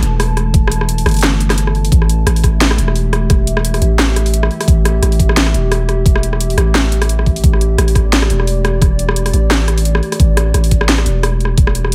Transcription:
Already playing: E3 A3 A4 A5
0.02 E1, closed hi-hat
0.20 cross-stick, open hi-hat
0.37 cross-stick, closed hi-hat
0.54 kick, closed hi-hat
0.68 cross-stick
0.72 closed hi-hat
0.81 cross-stick
0.89 closed hi-hat
0.98 open hi-hat
1.06 G1, cross-stick, closed hi-hat
1.09 closed hi-hat
1.11 closed hi-hat
1.14 closed hi-hat
1.17 closed hi-hat
1.19 closed hi-hat
1.21 cross-stick, snare, closed hi-hat
1.23 closed hi-hat
1.40 closed hi-hat
1.50 cross-stick, snare, open hi-hat
1.58 closed hi-hat
1.67 cross-stick
1.75 open hi-hat
1.85 open hi-hat
1.92 A1, kick, closed hi-hat
2.02 cross-stick
2.09 closed hi-hat
2.24 A1 E5, cross-stick, closed hi-hat
2.36 open hi-hat
2.43 G4, kick, cross-stick, closed hi-hat
2.61 snare, closed hi-hat
2.71 cross-stick
2.78 E1, closed hi-hat
2.88 cross-stick
2.96 open hi-hat
3.13 cross-stick, closed hi-hat
3.30 kick, cross-stick, closed hi-hat
3.47 closed hi-hat
3.57 cross-stick
3.65 closed hi-hat
3.74 cross-stick, open hi-hat
3.82 A1, closed hi-hat
3.99 cross-stick, snare, closed hi-hat
4.16 cross-stick, closed hi-hat
4.26 open hi-hat
4.34 closed hi-hat
4.43 cross-stick
4.51 open hi-hat
4.61 cross-stick, open hi-hat
4.68 A1, kick, closed hi-hat
4.85 cross-stick, closed hi-hat
5.02 A1, cross-stick, closed hi-hat
5.12 open hi-hat
5.20 kick, closed hi-hat
5.29 cross-stick
5.37 snare, closed hi-hat
5.47 cross-stick
5.54 E1, closed hi-hat
5.72 cross-stick, open hi-hat
5.89 cross-stick, closed hi-hat
6.06 kick, closed hi-hat
6.16 cross-stick
6.23 closed hi-hat
6.33 cross-stick
6.41 closed hi-hat
6.50 open hi-hat
6.57 A1, cross-stick, closed hi-hat
6.75 cross-stick, snare, closed hi-hat
6.92 closed hi-hat
7.02 cross-stick, open hi-hat
7.09 closed hi-hat
7.19 cross-stick
7.26 kick, open hi-hat
7.36 open hi-hat
7.44 A1, kick, closed hi-hat
7.53 cross-stick
7.61 closed hi-hat
7.76 A1 D5, cross-stick, closed hi-hat
7.88 open hi-hat
7.95 kick, cross-stick, closed hi-hat
8.13 snare, closed hi-hat
8.22 cross-stick
8.30 E1, closed hi-hat
8.40 cross-stick
8.47 open hi-hat
8.65 cross-stick, closed hi-hat
8.82 kick, cross-stick, closed hi-hat
8.99 closed hi-hat
9.09 cross-stick
9.16 closed hi-hat
9.26 cross-stick, open hi-hat
9.33 A1, closed hi-hat
9.51 cross-stick, snare, closed hi-hat
9.68 cross-stick, closed hi-hat
9.78 open hi-hat
9.85 closed hi-hat
9.95 cross-stick
10.03 open hi-hat
10.12 cross-stick, open hi-hat
10.20 A1, kick, closed hi-hat
10.37 cross-stick, closed hi-hat
10.54 A1, cross-stick, closed hi-hat
10.64 open hi-hat
10.71 kick, closed hi-hat
10.81 cross-stick
10.89 snare, closed hi-hat
10.98 cross-stick
11.06 E1, closed hi-hat
11.23 cross-stick, open hi-hat
11.40 closed hi-hat
11.45 cross-stick
11.58 kick, closed hi-hat
11.67 cross-stick
11.75 closed hi-hat
11.85 cross-stick

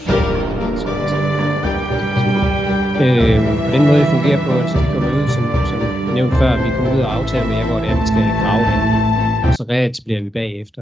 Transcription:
0.07 G2 A#2 G3 G4 A#4 D5, taiko, tam-tam, impact
0.33 G3 G4 A#4 D5, taiko rim
0.58 G3 A#3 D4 G4 A#4 D5
0.85 G2 D3 G3 G4 A#4 D5
1.12 G3 G4 A#4 D5
1.38 G3 A#3 D4 G4 A#4 D5, taiko rim
1.62 G2 G3 G4 A#4 D5 G5, taiko
1.90 G3 G4 A#4 D5, taiko low-mid
2.15 G3 A#3 D4 G4 A#4 D5, taiko low-mid
2.40 G2 G3 G4 A#4 D5, taiko
2.67 G3 G4 A#4 D5
2.94 G3 A#3 D4 G4 A#4 D5
3.19 G2 E3 G3 G4 A#4 D5 E5, taiko
3.45 G3 G4 A#4 D5
3.71 G3 A#3 D4 G4 A#4 D5
3.96 G2 G3 G4 A#4 D5
4.23 G3 G4 A#4 D5
4.48 G3 A#3 D4 G4 A#4 D5
4.74 G2 D3 G3 G4 A#4 D5, taiko
5.01 G3 G4 A#4 D5, taiko low-mid
5.27 G3 A#3 D4 G4 A#4 D5, taiko low-mid
5.54 G2 G3 G4 A#4 D5, taiko
5.79 G3 G4 A#4 D5
6.06 G3 A#3 D4 G4 A#4 D5
6.31 A1 C3 C4 E4 A4 C5, taiko
6.57 C4 E4 A4 C5
6.84 C4 E4 A4 C5
7.09 A1 E3 C4 E4 A4 C5 E5
7.35 C4 E4 A4 C5
7.61 C4 E4 A4 C5
7.87 A1 A3 C4 E4 A4 C5 A5, taiko
8.14 C4 E4 A4 C5, taiko low-mid
8.40 C4 E4 A4 C5, taiko low-mid
8.64 A1 C4 E4 A4 C5, taiko
8.91 C4 E4 A4 C5
9.17 C4 E4 A4 C5
9.43 C2 G3 C4 E4 G4 C5 G5, taiko

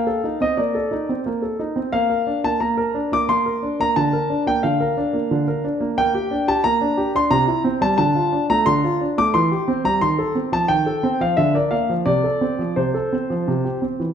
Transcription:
Already playing: F5
0.07 A4
0.24 D#4
0.41 C4 D#5
0.57 A#3 D5
0.75 A4
0.91 D#4
1.09 C4
1.26 A#3
1.42 A4
1.59 D#4
1.76 C4
1.92 A#3 F5
2.10 A#4
2.27 D4
2.44 A#3 A5
2.60 A#3 A#5
2.77 A#4
2.94 D4
3.12 A#3 D6
3.29 A#3 C6
3.46 A#4
3.63 D4
3.80 A#3 A#5
3.96 D3 A5
4.13 A#4
4.30 D4
4.47 A#3 G5
4.63 D3 F5
4.80 A#4
4.97 D4
5.13 A#3
5.31 D3
5.48 A#4
5.64 D4
5.80 A#3
5.98 A#3 G5
6.14 G4
6.31 D4
6.48 G4 A5
6.64 A#3 A#5
6.81 D4
6.97 G4
7.15 D4 C6
7.31 C3 A#5
7.48 E4
7.64 C4
7.81 G3 A5
7.98 D3 A5
8.15 F4
8.32 D4
8.50 A3 A#5
8.66 D3 C6
8.84 F4
9.01 D4
9.18 A3 D6
9.34 E3 C6
9.52 G4
9.68 C4
9.84 G3 A#5
10.01 D#3 C6
10.19 A4
10.35 C4
10.52 F3 A5
10.68 D#3 G5
10.86 A4
11.03 C4
11.20 F3 F5
11.37 D3 E5
11.54 A#4 D5
11.71 A#3 F5
11.89 F3
12.06 C3 D5
12.24 A4
12.41 C4
12.59 F3
12.76 C3 C5
12.94 A4
13.13 C4
13.30 F3
13.48 C3
13.65 G4
13.82 C4
14.00 E3

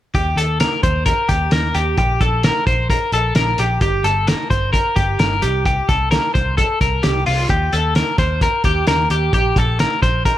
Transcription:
0.15 D#2 G4, kick, closed hi-hat
0.36 D#2 A4, closed hi-hat
0.60 A#4, snare, closed hi-hat
0.83 D#2 C5, kick, closed hi-hat
1.06 A#4, kick, closed hi-hat
1.29 D#2 G4, kick, closed hi-hat
1.51 D#2 A#4, snare, closed hi-hat
1.74 D#2 G4, closed hi-hat
1.97 A#1 G4, kick, closed hi-hat
2.21 A#1 A4, kick, closed hi-hat
2.43 A#4, snare, closed hi-hat
2.67 A#1 C5, kick, closed hi-hat
2.90 A#4, kick, closed hi-hat
3.12 A#1 A4, closed hi-hat
3.35 A#1 A#4, snare, closed hi-hat
3.58 A#1 G4, closed hi-hat
3.81 G1 G4, kick, closed hi-hat
4.04 G1 A4, closed hi-hat
4.27 A#4, snare, closed hi-hat
4.50 G1 C5, kick, closed hi-hat
4.73 A#4, kick, closed hi-hat
4.96 G1 G4, kick, closed hi-hat
5.19 G1 A#4, snare, closed hi-hat
5.42 C2 G4, closed hi-hat
5.65 G4, kick, closed hi-hat
5.89 C2 A4, kick, closed hi-hat
6.11 A#4, snare, closed hi-hat
6.34 C2 C5, kick, closed hi-hat
6.57 A4, kick, closed hi-hat
6.81 C2 A#4, kick, closed hi-hat
7.03 C2 G4, snare, closed hi-hat
7.26 C2 F4, open hi-hat
7.49 D#2 G4, kick, closed hi-hat
7.72 D#2 A4, closed hi-hat
7.95 A#4, snare, closed hi-hat
8.18 D#2 C5, kick, closed hi-hat
8.41 A#4, kick, closed hi-hat
8.64 D#2 G4, kick, closed hi-hat
8.87 D#2 A#4, snare, closed hi-hat
9.10 D#2 G4, closed hi-hat
9.33 A#1 G4, kick, closed hi-hat
9.56 A#1 A4, kick, closed hi-hat
9.79 A#4, snare, closed hi-hat
10.02 A#1 C5, kick, closed hi-hat
10.25 A#4, kick, closed hi-hat

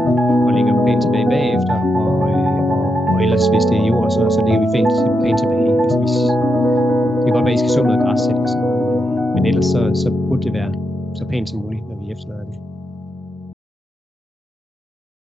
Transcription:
0.06 B2 D#5
0.17 G#5
0.28 B3 D#4
0.41 G#5
0.54 G#3 B4
0.67 G#5
0.77 B3 D#5
0.90 G#5
1.02 G#3 B4
1.14 G#5
1.26 B3 F#5
1.40 G#5
1.53 F#2 F#5
1.69 A5
1.82 C#4 F#4
1.95 A5
2.07 C#3 C#5
2.21 A5
2.33 C#4 F#5
2.46 A5
2.59 C#3 C#5
2.70 A5
2.83 C#4 G#5
2.95 A5
3.07 F#2 A5
3.20 A4
3.32 C#5
3.39 A3 G#5
3.54 B3 A5
3.67 A3 A4
3.79 C#5
3.92 G#5
4.03 C#5
4.16 A3 A4
4.27 C#5
4.38 G#5
4.50 A2 E5
4.62 E4
4.73 B4
4.82 B3 A5
4.97 C#4 E5
5.08 E4
5.13 B3
5.20 B4
5.32 A5
5.45 B4
5.57 B3 E4
5.67 B4
5.79 A5
5.90 B2 D#5
6.03 D#4
6.15 B4
6.24 B3
6.29 G#5
6.41 C#4 D#5
6.54 B3 D#4
6.64 B4
6.77 G#5
6.89 D#4 B4
7.04 B3 D#4
7.16 B4
7.25 D#4
7.31 G#5
7.43 B2 D#5
7.56 D#4
7.69 B4
7.80 B3
7.85 F#5
7.99 C#4 D#5
8.15 D#4
8.19 B3
8.29 B4
8.45 F#5
8.62 D#4 B4
8.80 D#4
8.87 B3
8.98 B4
9.10 D#4
9.17 F#5
9.34 F#2
9.39 C#3
9.44 A3
9.48 C#4
9.53 F#4
9.58 G#4

